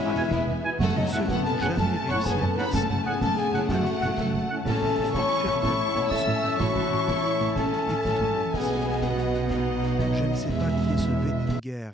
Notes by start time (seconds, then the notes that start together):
Already playing: E3 G#3 B3 C#4 E4 G#4 B4 E5 G#5
0.00 G#5
0.07 B5
0.15 E1 E2 B2 E4 G#4 G#5, snare
0.23 B4
0.31 E1 E2 B3 E4 G#4, concert bass drum, snare
0.38 B3
0.47 E1 E2 E4 B4
0.55 B3
0.63 B2 E4 G#5
0.72 B3
0.79 F#1 F#2 A3 F#4 A4 F#5 A5, concert bass drum, snare
0.88 C#3
0.96 F#1 F#2 F#3 A3 D#4 D#5 F#5
1.04 C#4
1.12 F#1 F#2 A2 G#3 C#4 E4 F#4 C#5 E5 F#5
1.20 A4
1.28 F#1 F#2 A3 B3 F#4 A4 C#5 F#5, concert bass drum, snare
1.37 F#5
1.45 C#4 A4 C#5 A5, snare
1.54 F#5
1.60 F#1 F#2 A2 B3 C#4 G#4 C#5 F#5 G#5, snare
1.69 F#5
1.76 F#1 F#2 A3 C#4 A4 C#5 A5, concert bass drum, snare
1.85 F#5
1.93 C#4 A4 C#5 A5
2.01 F#5
2.08 F#1 F#2 A2 C#4 E4 C#5 F#5 C#6, snare
2.17 F#4
2.25 F#1 F#2 B3 C#4 G#4 A4 G#5, concert bass drum, snare
2.34 C#3
2.41 F#1 F#2 A3 C#4 A4 F#5 A5
2.50 C#3
2.56 A2 A3 C#4 D#4 B4 F#5 B5, snare
2.66 C#3
2.73 F#1 F#2 A3 C#4 A4 A5, concert bass drum, snare
2.82 A3
2.88 F#1 F#2 C#3 C#4 A4 F#5 A5
2.98 C#4
3.05 F#1 F#2 A2 B3 C#4 F#4 G#4 C#5 F#5 G#5
3.14 A4
3.20 F#1 F#2 A3 C#4 A4 C#5 A5, concert bass drum, snare
3.31 F#5
3.36 B3 G#4 C#5 G#5, snare
3.47 F#5
3.53 F#1 F#2 A2 C#4 C#5 F#5, snare
3.63 F#5
3.68 F#1 F#2 A3 F#4 A4 C#5 F#5, concert bass drum, snare
3.78 F#5
3.85 C#5, snare
3.94 F#5
4.01 F#1 F#2 A2 C#4 C#5 F#5, snare
4.10 F#4
4.18 F#1 F#2 C#4 A4, concert bass drum, snare
4.27 C#3
4.34 F#1 F#2 A3 F#5
4.42 C#3
4.50 A2 A3 C#4 F#5
4.58 C#3
4.66 A1 A2 C#4 A4 E5 A5, concert bass drum, snare, crash
4.74 E3
4.82 A1 A2 A3 E5
4.91 C#4
4.98 A1 A2 E4 C#5
5.07 A4
5.14 A1 A2 C#4 E4 A4 C#5 C#6, concert bass drum, snare
5.23 E5
5.31 snare
5.39 E5
5.46 A1 A2 C#5, snare
5.56 E5
5.62 A1 A2 E4 A4 C#5 C#6, concert bass drum, snare
5.80 C#5
5.88 E5
5.95 A1 A2 C#5, snare
6.04 E4
6.10 A1 A2 C#4 A4 E5 E6, concert bass drum, snare
6.21 E3
6.28 A1 A2 A3 E5
6.36 E3
6.44 snare
6.52 E3
6.58 A1 A2 E4 F#4 A4 C#5 C#6, concert bass drum, snare
6.68 A3
6.75 A1 A2 E3 E5
6.91 A1 A2 E4 C#5
6.99 A4
7.08 A1 A2 E4 A4, concert bass drum, snare
7.16 E5
7.24 C#5, snare
7.40 A1 A2 C#5, snare
7.56 A1 A2 C#4 A4 C#5 A5, concert bass drum, snare
7.65 E5
7.73 C#5, snare
7.81 E5
7.88 A1 A2 C#5, snare
7.98 E4
8.05 A1 A2 C#4 A4, concert bass drum, snare
8.14 E3
8.21 A1 A2 A3 E5
8.29 E3
8.45 E3
8.53 B1 B2 B3 G#4 D#5 F#5 G#5, concert bass drum, snare
8.62 F#3
8.69 B3
8.85 F#4
8.94 B4
9.01 B3 F#4 D#5 F#5, concert bass drum, snare
9.10 F#5
9.18 D#5, snare
9.26 F#5
9.34 D#5, snare
9.43 F#5
9.50 B3 D#4 F#4 D#5 F#5, concert bass drum, snare
9.59 F#5
9.83 snare
9.91 F#4
9.99 F#3 D#4 D#5 F#5, concert bass drum, snare
10.09 F#3
10.26 F#3
10.32 B3, snare
10.41 F#3
10.49 E1 E2 E3 G#3 E4 E5 G#5, concert bass drum, snare
10.57 E2 G#3
10.66 E2 B3
10.73 E4
10.81 E2 G#4
10.90 B4
10.98 E5, concert bass drum, snare
11.06 G#5
11.12 E2 C#5
11.24 E2 G#5
11.32 D#5 E5
11.40 G#5
11.48 E2 E5, concert bass drum, snare